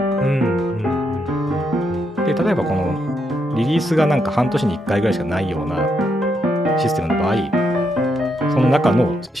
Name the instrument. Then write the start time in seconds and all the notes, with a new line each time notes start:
grand piano
Already playing: G3 D5
0.18 C5
0.41 F3 A#4
0.84 C3 G#4
1.28 D3
1.50 D#3
1.73 F3
2.17 G3 C5
2.41 F3
2.62 D#3
2.85 D3
3.07 C3
3.30 D3
3.53 D#3
3.76 F3
3.98 G3 D5
4.43 G#3
4.87 G3
5.10 F3
5.32 D#3
5.55 D3
5.77 D#3 C5
5.99 G3 A#4
6.22 C5
6.43 F3 D5
6.65 D#3 D#5
7.10 G3 F5
7.32 G5
7.53 F3 D#5
7.75 D5
7.96 C3 C5
8.19 D#5
8.41 D3
8.63 D#3
8.85 F3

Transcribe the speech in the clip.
うんうんうんうんで例えばこの リリースがなんか半年に1回ぐらいしかないような システムの場合その中の